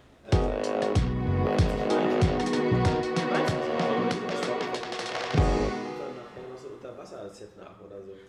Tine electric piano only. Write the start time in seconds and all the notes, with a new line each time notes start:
0.32 B3 D#4 F#4 G#4
1.90 B3 D#4 F#4 G#4
2.85 B3 D#4 F#4 A#4
5.38 B3 D#4 F#4 G#4